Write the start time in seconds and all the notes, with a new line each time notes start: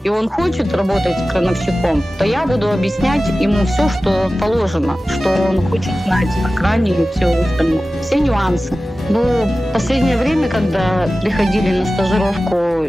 0.38 E2 E3 B3 C#4 G#4
0.64 E3 B3 C#4 G#4 C#5
0.91 B1 E3 B3 C#4 G#4 F5 F#5
1.08 E5
1.17 E3 B3 C#4 G#4
1.32 B3 C#4 G#4
1.44 B1 B2 F3 A3 D4 A4 D5
1.61 F5
1.69 B2 F3 A3 D4 A4
1.87 E5
1.94 E2 E3 B3 D4 G#4 D5
2.20 E3 B3 D4 G#4
2.35 B3 D4 G#4
2.46 A1 E3 G3 C4 E4 A4
2.71 E3 G3 C4 E4 A4
2.75 C5
2.98 E1 E3 G3 C4 E4 A4 F#5
3.17 E5
3.25 E3 G3 C4 E4 A4
3.39 C4 E4 A4
3.51 B1 B2 F#3 A3 D#4 F#4 D#5
3.68 F#5
3.77 B2 F#3 A3 D#4 F#4
3.94 F#5
4.02 F#1 B2 F#3 A3 D#4 F#4 D#5
4.29 B2 F#3 A3 D#4 F#4
4.44 A3 D#4 F#4
4.54 E2 E3 B3 D#4 G#4
4.83 E3 B3 D#4 G#4 B4
5.06 C#2 C#3 G#3 B3 F4 G#4 F5
5.21 D#5
5.34 C#3 G#3 B3 F4 G#4
5.49 B3 F4 G#4
5.57 F#2 C#3 E3 A3 C#4 F#4
5.85 C#3 E3 A3 C#4 F#4 F#5
6.10 B1 B2 F#3 A3 D#4 F#4 B5
6.27 A5
6.35 B2 F#3 A3 D#4 F#4
6.52 A3 D#4
6.61 E2 E3 B3 C#4 G#4
6.88 E3 B3 C#4 G#4 C#5
7.16 B1 E3 B3 C#4 G#4 F#5
7.33 E5
7.42 E3 B3 C#4 G#4 D#5
7.57 B3 C#4 G#4
7.67 E2 E3 B3 C#4 G#4
7.72 C#5
7.93 E3 B3 C#4 G#4
8.19 B1 E3 B3 C#4 G#4
8.46 E3 B3 C#4 G#4
8.61 B3 C#4 G#4
8.71 E2 E3 B3 C#4 G#4
8.98 E3 B3 C#4 G#4
9.02 C#5
9.23 B1 E3 B3 C#4 G#4 F#5
9.42 E5
9.48 E3 B3 C#4 G#4
9.63 B3 C#4 G#4
9.74 B1 B2 F3 A3 D4 A4
9.79 D5
9.92 F5
10.01 B2 F3 A3 D4 A4
10.18 E5
10.26 E2 E3 B3 D4 G#4 D5
10.52 E3 B3 D4 G#4
10.68 B3 D4 G#4
10.79 A1 E3 G3 C4 E4 A4
11.06 E3 G3 C4 E4 A4 E5
11.31 E1 E3 G3 C4 E4 A4 A5
11.46 G5
11.57 E3 G3 C4 E4 A4
11.73 C4 E4 A4
11.82 B1 B2 F#3 A3 D#4 F#4 F#5
12.00 A5
12.09 B2 F#3 A3 D#4 F#4
12.25 G#5
12.35 C#2 B2 F#3 A3 D#4 F#4 F#5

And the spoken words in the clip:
и он хочет работать крановщиком, то я буду объяснять ему все, что положено, что он хочет знать о кране и все остальное. Все нюансы. Ну, последнее время, когда приходили на стажировку